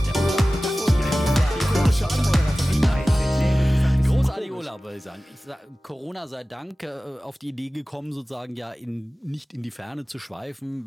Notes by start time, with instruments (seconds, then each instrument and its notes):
Already playing: fingered electric bass G1, violin section D6
0.04 closed hi-hat, tambourine
0.15 fingered electric bass F1, grand piano G3 D4 F4 G4 A#4 D5, open hi-hat, tambourine
0.29 fm electric piano G4, closed hi-hat, tambourine
0.39 grand piano D3 D4 G4 A#4 G5, kick, clap, closed hi-hat
0.53 closed hi-hat, tambourine, high conga
0.62 fm electric piano G4, open hi-hat, tambourine
0.78 closed hi-hat, tambourine
0.88 fingered electric bass D2, grand piano D3 D4 F4 A4 C5 D5, kick, closed hi-hat, tambourine
1.02 closed hi-hat, tambourine
1.12 fingered electric bass D2, grand piano D3 D4 F4 A4 C5 D5, open hi-hat, tambourine, high conga
1.26 fingered electric bass C2, grand piano D3 D4 F4 A4 C5 D5, closed hi-hat, tambourine
1.37 kick, clap, closed hi-hat, tambourine
1.50 fm electric piano A4, closed hi-hat, tambourine
1.61 fingered electric bass G1, clap, open hi-hat, tambourine
1.75 grand piano G3 D4 F4 A4 C5 F5, closed hi-hat, tambourine, high conga
1.85 kick, closed hi-hat, tambourine
1.99 closed hi-hat, tambourine
2.10 fingered electric bass G1, open hi-hat, tambourine
2.23 closed hi-hat, tambourine
2.34 kick, clap, closed hi-hat
2.48 closed hi-hat, tambourine, high conga
2.58 fingered electric bass F1, open hi-hat, tambourine
2.72 fingered electric bass D2, closed hi-hat, tambourine
2.83 fingered electric bass C2, grand piano D#4 G4 A#4 C5 D#5, kick, snare
3.07 fingered electric bass C2, grand piano D#4 G4 A#4 C5 D#5, kick, crash